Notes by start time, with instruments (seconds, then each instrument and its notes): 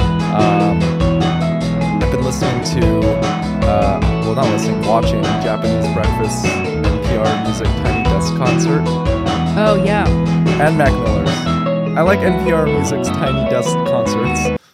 0.00 picked electric bass E2, clean electric guitar E2 G#3 B4
0.19 clean electric guitar G#4, snare, closed hi-hat
0.39 picked electric bass E3, clean electric guitar D#4 F#4, snare, closed hi-hat
0.59 clean electric guitar E3 A4, closed hi-hat
0.70 picked electric bass E2
0.80 clean electric guitar F#4 B4, snare, closed hi-hat
1.00 picked electric bass E2, clean electric guitar B2 C#5, kick, snare, closed hi-hat
1.20 clean electric guitar D#4 F#5, snare, closed hi-hat
1.31 picked electric bass E2
1.40 clean electric guitar G#3 E5, closed hi-hat
1.60 picked electric bass B1, clean electric guitar E2 G#3 C#5, closed hi-hat
1.81 clean electric guitar G#4, closed hi-hat
1.92 picked electric bass G#2
2.01 picked electric bass C#2, clean electric guitar C#3 B3 B4, kick, closed hi-hat
2.21 clean electric guitar G#4, closed hi-hat
2.42 picked electric bass G#1, clean electric guitar D#4 F#4, snare, closed hi-hat
2.62 clean electric guitar E3 A4, closed hi-hat
2.72 picked electric bass E2
2.82 clean electric guitar E4 B4, kick, closed hi-hat
3.02 picked electric bass B1, clean electric guitar G#2 C#5, kick, snare, closed hi-hat
3.22 clean electric guitar D#4 F#5, snare, closed hi-hat
3.42 picked electric bass C#2, clean electric guitar B3 E5, closed hi-hat
3.62 clean electric guitar C#3 C#5, kick, closed hi-hat
3.72 picked electric bass F#2
3.82 clean electric guitar B2 G#4, kick, closed hi-hat
4.02 picked electric bass A1, clean electric guitar A2 E3 A3 C#4 F#4 A4, kick, closed hi-hat
4.22 clean electric guitar G#4, closed hi-hat
4.42 picked electric bass A2, clean electric guitar C#4 F#4, snare, closed hi-hat
4.62 clean electric guitar E3 A4, closed hi-hat
4.72 picked electric bass A1
4.82 clean electric guitar E4 B4, closed hi-hat
5.02 picked electric bass A1, clean electric guitar E2 C#5, kick, closed hi-hat
5.23 clean electric guitar C#4 F#5, snare, closed hi-hat
5.33 picked electric bass A1
5.43 clean electric guitar A3 E5, closed hi-hat
5.63 picked electric bass E2, clean electric guitar A2 A3 C#5, closed hi-hat
5.84 clean electric guitar G#4, closed hi-hat
5.94 picked electric bass F#2
6.03 picked electric bass B1, clean electric guitar B2 A3 A4, kick, closed hi-hat
6.23 clean electric guitar G#4, closed hi-hat
6.44 picked electric bass F#2, clean electric guitar D#4 F#4, snare, closed hi-hat
6.64 clean electric guitar D#3 A4, closed hi-hat
6.74 picked electric bass D#2
6.84 clean electric guitar G#4 B4, kick, snare, closed hi-hat
7.04 picked electric bass A1, clean electric guitar F#2 C#5, kick, snare, closed hi-hat
7.24 clean electric guitar D#4 F#5, snare, closed hi-hat
7.44 picked electric bass B1, clean electric guitar A3 D#5, closed hi-hat
7.65 clean electric guitar B2 A3 B4, kick, closed hi-hat
7.76 picked electric bass D#2
7.85 clean electric guitar F#4, kick, snare, closed hi-hat
8.05 picked electric bass E2, clean electric guitar E2 E3 G#3 D#4 F#4 B4, kick, closed hi-hat
8.25 clean electric guitar G#4, closed hi-hat
8.45 picked electric bass E3, clean electric guitar D#4 F#4, snare, closed hi-hat
8.66 clean electric guitar E3 A4, closed hi-hat
8.76 picked electric bass E2
8.85 clean electric guitar F#4 B4, closed hi-hat
9.05 picked electric bass E2, clean electric guitar B2 C#5, kick, snare, closed hi-hat
9.26 clean electric guitar D#4 F#5, snare, closed hi-hat
9.36 picked electric bass E2
9.46 clean electric guitar G#3 E5, closed hi-hat
9.66 picked electric bass B1, clean electric guitar E2 G#3 C#5, closed hi-hat
9.86 clean electric guitar G#4, closed hi-hat
9.95 picked electric bass E2
10.06 picked electric bass E2, clean electric guitar E2 G#3 B4, kick, closed hi-hat
10.25 clean electric guitar G#4, snare, closed hi-hat
10.46 picked electric bass B1, clean electric guitar D#4 F#4, snare, closed hi-hat
10.66 clean electric guitar E3 A4, closed hi-hat
10.75 picked electric bass G#2
10.86 clean electric guitar F#4 B4, kick, closed hi-hat
11.06 picked electric bass D#2, clean electric guitar B2 C#5, kick, closed hi-hat
11.26 clean electric guitar D#4 F#5, snare, closed hi-hat
11.46 picked electric bass E2, clean electric guitar G#3 E5, snare, closed hi-hat
11.66 clean electric guitar E2 G#3 C#5
11.86 clean electric guitar G#4
12.06 clean electric guitar F#2 F#3 A3 B3 E4 B4, picked electric bass F#2
12.26 picked electric bass C#2, clean electric guitar A3 F#4
12.46 clean electric guitar B4
12.66 clean electric guitar F#3 E4 A4
12.76 picked electric bass F#2
12.85 picked electric bass B2, clean electric guitar C#5
12.95 picked electric bass B2
13.06 picked electric bass F#2, clean electric guitar C#3 A3 D#5
13.26 picked electric bass C#2, clean electric guitar E4 E5
13.46 clean electric guitar B3 C#5
13.65 clean electric guitar E2 B4
13.85 clean electric guitar F#2 C#5
14.05 clean electric guitar G#2 B3 D#4 F#4 B4, picked electric bass G#2
14.25 picked electric bass D#2, clean electric guitar D#4 F#4
14.45 clean electric guitar B4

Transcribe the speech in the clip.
um, I've been listening to, uh, well, not listening, watching Japanese Breakfast NPR Music Tiny Desk concert. Oh yeah. and Mac Miller's. I like NPR Music's Tiny Desk concerts.